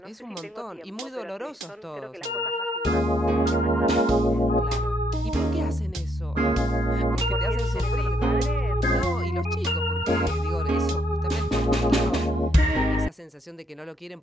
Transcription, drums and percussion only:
0.37 closed hi-hat soft
0.99 closed hi-hat soft
1.61 closed hi-hat soft
2.23 closed hi-hat soft
2.85 kick soft
2.85 open hi-hat soft
3.47 closed hi-hat soft
3.88 snare soft
3.88 open hi-hat soft
4.09 kick soft
4.09 open hi-hat soft
4.71 cross-stick soft
4.71 closed hi-hat soft
5.12 open hi-hat soft
5.33 kick soft
5.33 open hi-hat soft
5.95 closed hi-hat soft
6.56 kick soft
6.56 open hi-hat soft
7.18 cross-stick soft
7.18 closed hi-hat soft
7.59 open hi-hat soft
7.80 kick soft
7.80 open hi-hat soft
8.41 closed hi-hat soft
8.82 open hi-hat soft
9.03 kick soft
9.03 open hi-hat soft
9.64 cross-stick soft
9.64 closed hi-hat soft
10.06 open hi-hat soft
10.27 kick soft
10.27 open hi-hat soft
10.89 closed hi-hat soft
11.30 snare soft
11.30 open hi-hat soft
11.51 snare soft
11.72 snare soft
11.92 snare medium
12.13 snare soft
12.54 kick medium
12.54 crash medium
12.75 kick soft

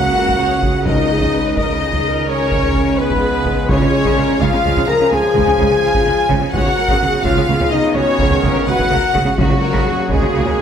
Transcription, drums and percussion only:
0.28 taiko medium
0.63 taiko medium
0.86 taiko loud
1.21 taiko medium
1.57 taiko medium
1.93 taiko low medium
2.52 taiko medium
2.63 taiko low medium
2.75 taiko medium
3.10 taiko medium
3.45 taiko medium
3.69 taiko loud
4.05 taiko medium
4.41 taiko medium
4.77 taiko low medium
5.36 taiko medium
5.47 taiko low medium
5.59 taiko medium
5.95 taiko medium
6.30 taiko medium
6.54 taiko loud
6.88 taiko medium
7.24 taiko loud
7.60 taiko low medium
8.19 taiko medium
8.31 taiko low medium
8.43 taiko medium
8.79 taiko loud
9.15 taiko medium
9.38 taiko loud
9.74 taiko loud
10.09 taiko loud
10.45 taiko low medium

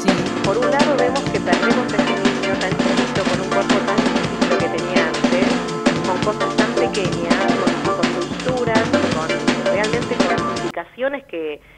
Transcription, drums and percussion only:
0.08 snare loud
0.08 open hi-hat medium
0.08 shaker medium
0.18 kick medium
0.18 closed hi-hat soft
0.26 snare soft
0.26 open hi-hat medium
0.26 shaker medium
0.35 snare soft
0.44 kick loud
0.44 open hi-hat medium
0.44 shaker medium
0.54 closed hi-hat soft
0.62 open hi-hat medium
0.62 shaker medium
0.72 closed hi-hat soft
0.79 snare loud
0.79 open hi-hat medium
0.79 shaker medium
0.98 open hi-hat medium
0.98 shaker medium
1.16 open hi-hat medium
1.16 shaker medium
1.26 kick loud
1.26 closed hi-hat soft
1.35 kick loud
1.35 open hi-hat medium
1.35 shaker medium
1.45 snare soft
1.52 snare loud
1.52 open hi-hat medium
1.52 shaker medium
1.63 closed hi-hat soft
1.70 snare loud
1.70 open hi-hat medium
1.70 shaker medium
1.89 open hi-hat medium
1.89 shaker medium
1.98 snare loud
1.98 snare soft
1.98 open hi-hat medium
2.07 shaker medium
2.17 open hi-hat medium
2.25 snare loud
2.25 open hi-hat medium
2.25 shaker medium
2.35 closed hi-hat soft
2.43 open hi-hat medium
2.43 shaker medium
2.53 snare soft
2.61 open hi-hat medium
2.61 shaker medium
2.71 kick medium
2.79 snare medium
2.79 open hi-hat medium
2.84 snare medium
2.84 open hi-hat medium
2.89 snare loud
2.89 open hi-hat medium
2.97 snare loud
2.97 open hi-hat medium
2.97 shaker medium
3.07 closed hi-hat soft
3.15 kick medium
3.15 snare medium
3.15 open hi-hat medium
3.15 shaker medium
3.20 snare medium
3.20 shaker medium
3.25 snare medium
3.25 snare loud
3.25 open hi-hat medium
3.25 shaker medium
3.29 snare medium
3.29 open hi-hat medium
3.29 shaker medium
3.33 kick loud
3.33 shaker medium
3.43 closed hi-hat soft
3.52 open hi-hat medium
3.52 shaker medium
3.62 closed hi-hat soft
3.70 snare loud
3.70 open hi-hat medium
3.70 shaker medium
3.88 open hi-hat medium
3.88 shaker medium
3.98 snare loud
3.98 open hi-hat medium
4.06 snare loud
4.06 open hi-hat medium
4.06 shaker medium
4.15 snare loud
4.15 closed hi-hat soft
4.15 open hi-hat medium
4.23 kick medium
4.23 open hi-hat medium
4.23 shaker medium
4.33 snare soft
4.41 snare loud
4.41 open hi-hat medium
4.41 shaker medium
4.51 closed hi-hat soft
4.60 kick medium
4.60 open hi-hat medium
4.60 shaker medium
4.78 open hi-hat medium
4.78 shaker medium
4.88 snare soft
4.96 snare loud
4.96 open hi-hat medium
4.96 shaker medium
5.14 snare loud
5.14 open hi-hat medium
5.14 shaker medium
5.24 snare loud
5.24 closed hi-hat soft
5.24 open hi-hat medium
5.32 snare loud
5.32 open hi-hat medium
5.32 shaker medium
5.41 snare medium
5.41 open hi-hat medium
5.46 snare medium
5.46 open hi-hat medium
5.50 snare loud
5.50 open hi-hat medium
5.50 shaker medium
5.68 open hi-hat medium
5.68 shaker medium
5.86 snare loud
5.86 open hi-hat medium
5.86 shaker medium
5.96 kick medium
5.96 closed hi-hat soft
6.04 snare soft
6.04 open hi-hat medium
6.04 shaker medium
6.15 snare soft
6.22 kick loud
6.22 open hi-hat medium
6.22 shaker medium
6.32 closed hi-hat soft
6.40 open hi-hat medium
6.40 shaker medium
6.50 closed hi-hat soft
6.58 snare loud
6.58 open hi-hat medium
6.58 shaker medium
6.77 open hi-hat medium
6.77 shaker medium
6.94 open hi-hat medium
6.94 shaker medium
7.05 kick loud
7.05 closed hi-hat soft
7.12 kick loud
7.12 open hi-hat medium
7.12 shaker medium
7.23 snare soft
7.30 snare loud
7.30 open hi-hat medium
7.30 shaker medium
7.41 closed hi-hat soft
7.48 snare loud
7.48 open hi-hat medium
7.48 shaker medium
7.59 snare soft
7.67 snare loud
7.67 open hi-hat medium
7.67 shaker medium
7.77 snare soft
7.85 kick loud
7.85 open hi-hat medium
7.85 shaker medium
8.03 snare loud
8.03 open hi-hat medium
8.03 shaker medium
8.13 closed hi-hat soft
8.21 open hi-hat medium
8.21 shaker medium
8.32 snare soft
8.40 open hi-hat medium
8.49 kick medium
8.57 open hi-hat medium
8.57 shaker medium
8.67 kick medium
8.75 snare loud
8.75 open hi-hat medium
8.75 shaker medium
8.84 kick medium
8.84 closed hi-hat soft
8.93 snare loud
8.93 open hi-hat medium
8.93 shaker medium
9.03 snare loud
9.03 open hi-hat medium
9.11 kick loud
9.11 open hi-hat medium
9.11 shaker medium
9.21 closed hi-hat soft
9.29 open hi-hat medium
9.29 shaker medium
9.39 closed hi-hat soft
9.48 snare loud
9.48 open hi-hat medium
9.48 shaker medium
9.66 open hi-hat medium
9.66 shaker medium
9.84 open hi-hat medium
9.84 shaker medium
9.93 kick loud
9.93 closed hi-hat soft
10.01 kick loud
10.01 open hi-hat medium
10.01 shaker medium
10.11 snare soft
10.20 snare loud
10.20 open hi-hat medium
10.20 shaker medium
10.29 closed hi-hat soft
10.38 kick loud
10.38 open hi-hat medium
10.38 shaker medium
10.47 snare soft
10.56 open hi-hat medium
10.56 shaker medium
10.66 snare soft

